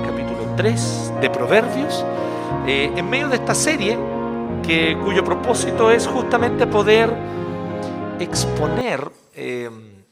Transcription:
Already playing: A#1 A#2 F3 A#3 C#4 F4 A#4 C#5 C#6
0.10 A#3 F4 C#5 C6
0.30 C#4
0.44 A#1 A#2 A#3 C#4 F4 A#4
0.49 F4
0.64 C#4
0.81 A#3 D#4 F4 C5
0.98 C#4 C#5
1.02 F4
1.14 A#3 F4 F#4 C#5 D#5
1.30 C#4
1.48 F3 F4 F5
1.52 G#4
1.66 C#4 F#4 D#5
1.82 A#3 F4 C#5
2.01 C#4
2.16 A#3 D#4 F4 C5
2.33 C#4
2.47 C#2 C#3 A#3 C#4 A#4
2.67 C#4
2.83 A#3 F4
2.99 C#4
3.15 A#3 F4
3.19 C#5
3.32 C#4
3.47 C#3 F4
3.63 C#4
3.79 A#3 F4 C5 C#5
3.91 A#4
3.96 C#4 G#4
4.08 F4 A#4
4.15 A#3
4.27 C#4
4.44 F1 F2 G#3 C4 F4 G#4
4.49 F2 G#3
4.61 C4
4.78 G#3 F4
4.82 C4 G#4
4.95 C4
5.00 C#4 A#4
5.10 G#3
5.14 F4 C5
5.24 C4
5.43 C3 F4 F#4 D#5
5.59 C4 F4 C#5
5.75 G#3 F4 C5
5.91 C4 G#4
6.06 G#3 C#4 F4 A#4
6.22 C4
6.38 G#1 G#2 G#3 C4 G#4
6.56 C4
6.71 G#3 F4
6.86 C4
7.03 G#3 F4 C5
7.18 C4
7.34 F3 F4
7.50 C4
7.66 G#3 F4 C5
7.82 C4
7.98 G#3 F4
8.13 C4
8.29 B1 B2 B3 G#4
8.60 G#3 B3 G#4 B4
8.65 D#4
8.78 C#5

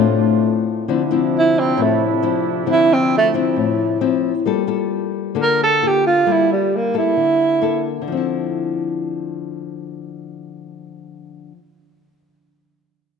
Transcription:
Already playing: A2 C3 A3 C4 D4 F4
0.00 F4
0.87 C3 D3 F3 C4 D4 E4
1.11 F3 C4 E4
1.39 E4
1.59 C4
1.77 A2 F3 C4 E4
1.82 A3
2.23 F3 C4 E4
2.66 D3 F3 C4 E4
2.72 E4
2.93 C4
3.18 A3
3.34 F3 C4 E4
3.56 A2
4.01 F3 C4 E4
4.46 G3 A#3 F4 A4
4.67 A#3 F4 A4
5.35 D3 A#3 F4 A4
5.42 A#4
5.63 A4
5.82 A#3 F4 A4
5.87 G4
6.07 F4
6.26 G3 A#3 F4 A4
6.32 E4
6.53 G3
6.76 A#3
6.94 A#3 A4
6.98 E4
7.17 D3
7.62 A#3 A4
8.02 D3
8.08 F3
8.12 C4
8.17 E4

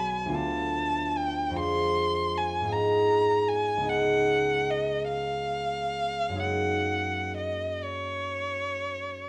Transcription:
Already playing: B1 B3 F#4 G#4 B4 D5
0.00 G#5
0.26 D2 B3 F4
0.32 A4 D5 A5
1.18 G5
1.50 F2 C4 F4
1.56 G#4 D5 C6
2.38 G#5
2.61 G#2 B3 F4
2.67 G#4 D#5
2.73 A#5
3.48 G#5
3.77 C#2 B3 D#4
3.83 G#4 D#5
3.89 F#5
4.71 D#5
5.08 F5
6.29 F#2 A#3
6.34 D#4 G#4 C#5
6.40 F#5
7.37 D#5
7.84 C#5

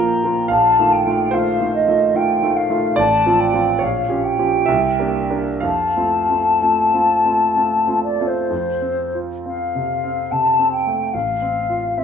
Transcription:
Already playing: F3 A#3 F4 F5 G5 A#5
0.24 F3 A#3 F4
0.48 A#1 F5 A5
0.79 D#3 A3 F4
0.93 G5
1.06 D#3 A3 F4
1.31 D#3 A3 F4 C5 F5
1.60 D#3 A3 F4
1.74 D#5
1.88 D#3 A3 F4
2.14 D#3 A3 F4 G5
2.42 D#3 A3 F4
2.57 F5
2.70 D#3 A3 F4
2.96 A1 D5 A5
3.26 F3 C4 F4
3.40 G5
3.54 F3 C4 F4
3.79 A#1 C#5
3.84 F5
4.09 F3 C#4 G4
4.25 G5
4.39 F3 C#4 G4
4.66 C2 E5
4.99 A#3 D4 G4
5.30 A#3 D4 G4
5.60 F2 F5
5.65 A5
5.96 A3 C4 F4
6.29 A3 C4 F4
6.62 A3 C4 F4
6.93 A3 C4 F4
7.25 A3 C4 F4
7.56 A3 C4 F4
7.87 A3 C4 F4
8.04 D5
8.20 A3 C4 F4
8.27 C5
8.50 F2
8.81 C4
9.15 F4
9.46 C4 F5
9.75 C3
10.04 C4
10.32 C3 A5
10.59 C4
10.72 G5
10.87 A3
11.14 A1 F5
11.42 C4
11.70 F4
11.98 C4 E5

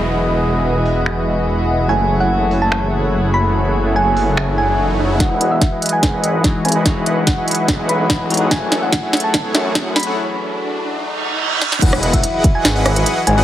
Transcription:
Already playing: E1 E3 F#3 G#3 E4 F#4 G#4 B4 D#5 F#5, downlifter
0.86 open hi-hat
1.06 finger snap
1.87 F#1 F#3 A3 E4 G#4 A4 C#5 F#5 G#5, riser
2.20 F#5
2.51 open hi-hat
2.62 A5
2.72 finger snap
3.34 B5
3.96 G#5
4.17 open hi-hat
4.37 finger snap
4.58 G#5
5.18 E1 E3 F#3 G#3 E4 F#4 G#4 B4 D#5 F#5, kick, snare, closed hi-hat, riser
5.41 E4 G#4 B4 D#5 F#5, closed hi-hat
5.51 E5
5.61 kick, snare, closed hi-hat
5.72 E4 G#4 B4 D#5 F#5
5.82 closed hi-hat
5.86 closed hi-hat
5.89 G#5, closed hi-hat
6.03 G#1, kick, snare, closed hi-hat
6.13 E4 G#4 B4 D#5 F#5
6.24 closed hi-hat
6.43 E3 G#3 D#4 E4 F#4 G#4 B4 D#5 F#5, kick, snare, closed hi-hat
6.65 G#1 G#5, closed hi-hat
6.68 closed hi-hat
6.72 E4 G#4 B4 D#5 F#5, closed hi-hat
6.84 E1 E3 G#3 E4 G#4 B4 D#5 F#5, kick, snare, closed hi-hat
6.88 F#4
7.06 E4 G#4 B4 D#5 F#5, closed hi-hat
7.27 F#5, kick, snare, closed hi-hat
7.38 E4 G#4 B4 D#5 F#5
7.48 closed hi-hat
7.51 closed hi-hat
7.55 closed hi-hat
7.68 B1, kick, snare, closed hi-hat
7.79 E4 G#4 B4 D#5 F#5
7.89 B5, closed hi-hat
8.10 E4 G#4 B4 D#5 F#5, kick, snare, closed hi-hat
8.29 B1 E3 G#3 D#4 F#4, closed hi-hat
8.34 closed hi-hat
8.37 E4 G#4 B4 D#5 F#5, closed hi-hat
8.49 F#1 E3 F#3 A3 E4 G#4 A4 C#5 F#5 G#5, kick, snare, closed hi-hat
8.53 G#5
8.72 E4 G#4 A4 C#5 F#5, snare, closed hi-hat
8.83 F#5
8.92 kick, snare, closed hi-hat
9.03 E4 G#4 A4 C#5 F#5
9.13 snare, closed hi-hat
9.17 closed hi-hat
9.20 A5, closed hi-hat
9.34 kick, snare, closed hi-hat
9.45 E4 G#4 A4 C#5 F#5
9.55 F#2, snare, closed hi-hat
9.74 F#3 A3 E4 G#4 A4 C#5 F#5, kick, snare, closed hi-hat
9.96 B5, snare, closed hi-hat
9.99 closed hi-hat
10.03 E4 G#4 A4 C#5 F#5, closed hi-hat
10.99 reverse cymbal
11.62 snare
11.72 snare
11.82 E1 E3 F#3 E4 F#4 G#4 B4 D#5 F#5, kick, closed hi-hat, crash, impact
11.93 cross-stick
12.03 E4 G#4 B4 D#5 F#5, closed hi-hat
12.13 E5, kick, closed hi-hat
12.23 closed hi-hat
12.34 E4 G#4 B4 D#5 F#5
12.44 kick, closed hi-hat
12.55 G#5
12.65 G#1, snare, closed hi-hat
12.76 E4 G#4 B4 D#5 F#5
12.86 cross-stick, closed hi-hat
12.96 closed hi-hat
13.06 E4 G#4 B4 D#5 F#5, closed hi-hat
13.27 G#1 G#5, closed hi-hat
13.38 E4 G#4 B4 D#5 F#5

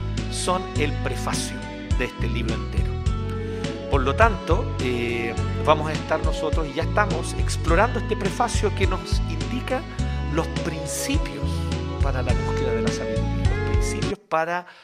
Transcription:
Already playing: G#1 G#3 B3 E4 F#4
0.17 F#4, snare, closed hi-hat
0.47 F#4
0.75 G#1 B3, closed hi-hat
1.33 D4, snare, closed hi-hat
1.62 D4
1.91 E4, kick, closed hi-hat
2.20 B1
2.48 F#4, snare, closed hi-hat
2.77 E1 F#4, kick
3.06 F#1 F#3 A3 C#4 E4 G#4 A4, kick, closed hi-hat
3.64 C#4, snare, closed hi-hat
3.93 E1 C#4, kick
4.22 E4, kick, closed hi-hat
4.51 F#1, kick
4.79 F#4, snare, closed hi-hat
5.09 F#4
5.37 F#1 A3 F#4, closed hi-hat
5.95 C#4, snare, closed hi-hat
6.24 C#4, kick
6.53 E4, kick, closed hi-hat
6.81 A1
7.10 F#4, snare, closed hi-hat
7.39 F#1 F#4, kick
7.68 G#1 G#3 B3 F#4, kick, closed hi-hat
8.25 D4, snare, closed hi-hat
8.54 F#1 D4, kick
8.83 E4, kick, closed hi-hat
9.12 G#1, kick
9.41 F#4, snare, closed hi-hat
9.70 F#4
9.98 C#2 C#3 B3 C#4 E4 G#4 B4, closed hi-hat
10.56 C#4, snare, closed hi-hat
10.86 C#4
11.14 E4, kick, closed hi-hat
11.43 E2
11.72 F#4, snare, closed hi-hat
12.00 E1 F#4, kick
12.29 F#1 F#3 A3 C#4 A4, kick, crash, ride
12.59 ride
12.87 C#4, snare, ride, tambourine
13.16 A1 C#4, ride
13.45 F#1 F4 G#4, kick, ride
13.74 kick, ride
14.02 G#1 C#4 F#4, snare, ride, tambourine

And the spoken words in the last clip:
son el prefacio de este libro entero. Por lo tanto, eh, vamos a estar nosotros y ya estamos explorando este prefacio que nos indica los principios para la búsqueda de la sabiduría, los principios para